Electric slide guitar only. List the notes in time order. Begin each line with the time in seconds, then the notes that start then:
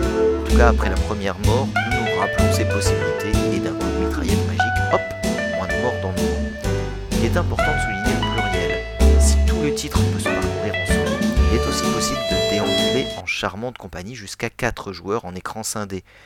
Already playing: E4
1.76 G5
1.91 F#5
2.06 E5
2.22 D5
2.38 E5
2.54 D5
2.70 B4
2.86 A4
3.01 B4
3.18 A4
3.35 E4
4.60 F#5
4.91 E5
5.38 D5
5.53 E5
5.69 D5
7.59 F#5
8.23 B5
8.38 F#5
8.53 E5
8.70 E5
10.26 E5
10.74 E5
10.90 D5
11.06 D5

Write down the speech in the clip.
En tout cas, après la première mort, nous nous rappelons ces possibilités et d'un coup de mitraillette magique, hop, moins de morts dans nos rangs. Il est important de souligner le pluriel. Si tout le titre peut se parcourir en solo, il est aussi possible de déambuler en charmante compagnie jusqu'à 4 joueurs en écran scindé.